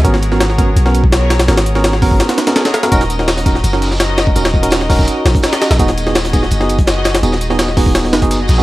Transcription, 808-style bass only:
\new Staff \with { instrumentName = "808-style bass" } { \clef bass \time 4/4 \key ees \minor \tempo 4 = 167 aes,,2 ces,2 | aes,,2 r2 | ees,,2 ges,,2 | ees,,2 r8 bes,,16 r4 bes,,16 |
dis,,2 fis,,2 | dis,,2~ dis,,8 fis,,4 bes,,8 | }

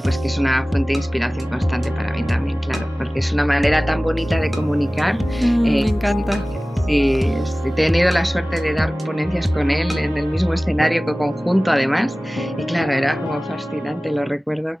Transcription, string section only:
\new Staff \with { instrumentName = "String section" } { \clef bass \time 4/4 \key ees \mixolydian \tempo 4 = 67 << { des'1 | bes1 | des'2 ees'2 | bes2 des'2 | } \\ { <ees g>1 | <des aes>1 | <ees g>1 | <des aes>1 | } >> }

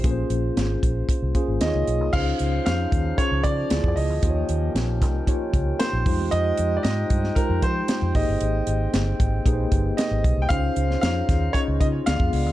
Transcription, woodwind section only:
\new Staff \with { instrumentName = "Woodwind section" } { \time 4/4 \key des \lydian \tempo 4 = 115 << { r1 | <des ees' c''>2. <d aes b>4 | <ees des'>2.~ <ees des'>8 <f ees'>8~ | <f ees'>2.~ <f ees'>8 <aes c'>8~ |
<aes c'>1 | <des ees' c''>2. <d aes b>4 | } \\ { r1 | f1 | g''2.~ g''8 aes8~ | aes2.~ aes8 r8 |
r1 | f'1 | } >> }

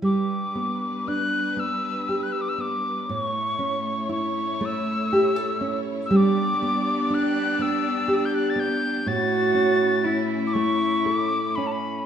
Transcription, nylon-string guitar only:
\new Staff \with { instrumentName = "Nylon-string guitar" } { \time 6/8 \key g \lydian \tempo 4. = 40 g8 b8 d'8 b8 g'8 b8 | a,8 cis'8 e'8 a8 g'16 a'16 cis'8 | g8 b8 d'8 b8 g'8 b8 | a,8 cis'8 e'8 a8 a'8 cis'8 | }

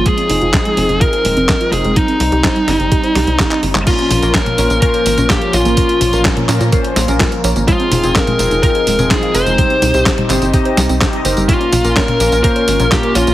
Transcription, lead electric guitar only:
\new Staff \with { instrumentName = "Lead electric guitar" } { \time 4/4 \key bes \dorian \tempo 4 = 126 aes'2 bes'4. aes'8 | ees'2.~ ees'8 r8 | f'4 bes'4 bes'4 g'8 f'8~ | f'4 r2. |
f'4 bes'4 bes'4 aes'8 c''8~ | c''4 r2. | f'4 bes'4 bes'4 g'8 f'8 | }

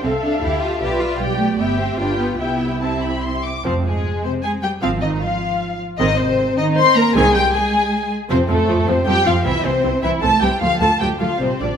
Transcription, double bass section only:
\new Staff \with { instrumentName = "Double bass section" } { \clef bass \time 3/4 \key c \major \tempo 4 = 154 c,4 d,4 b,,4 | b,,4 g,,4 g,,4 | c,2~ c,8 r8 | \key f \minor f,,4 r2 |
aes,,4 r2 | aes,,4 r2 | c,4 r2 | \key f \major f,8 f,8 f,8 f,8 f,8 f,8 |
c,8 c,8 c,8 c,8 c,8 c,8 | d,8 d,8 d,8 d,8 bes,,8 bes,,8 | }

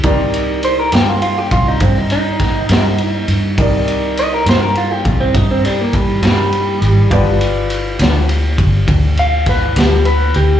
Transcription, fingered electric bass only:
\new Staff \with { instrumentName = "Fingered electric bass" } { \clef bass \time 12/8 \key c \minor \tempo 4. = 68 c,4. g,4 c,8 g,4. g,4 g,8 | c,4. g,4 c,8 g,4. g,4 aes,,8 | g,,4. d,4 g,,8 d,4. d,4 d,8 | }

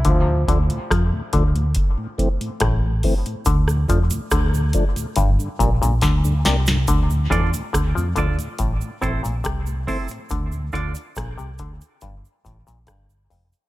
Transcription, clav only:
\new Staff \with { instrumentName = "Clav" } { \clef bass \time 4/4 \key d \minor \tempo 4 = 70 d8 d16 r16 f16 r16 d8 r4 a,8 r8 | d8 f16 r16 d8 r8 g,16 r16 bes,16 bes,16 d8 c8 | d8 e16 r16 d16 f16 d16 r16 a,16 r16 a,16 bes,16 c8 r8 | d8 d16 r16 bes,16 c16 d16 r16 g,16 r16 a,16 bes,16 g,8 f,16 r16 | }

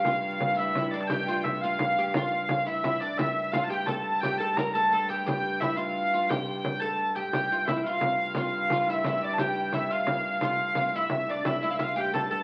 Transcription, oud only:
\new Staff \with { instrumentName = "Oud" } { \time 6/8 \key f \major \tempo 4. = 116 f'4~ f'16. f'32 e'8 e'8 d'8 | g'8 f'4 f'4 g'8 | f'4. e'8 e'8 d'8 | e'4 f'8 g'8 a'4 |
g'8 a'8 bes'8 a'8 a'8 g'8 | g'4 e'8 f'4 f'8 | g'4. a'4 g'8 | g'8 f'8 e'8 f'4. |
f'4 f'8 e'8 e'4 | g'4 e'8 f'4. | f'4 f'8 e'4 d'8 | e'8 e'16 e'16 f'8 g'8 a'8 a'8 | }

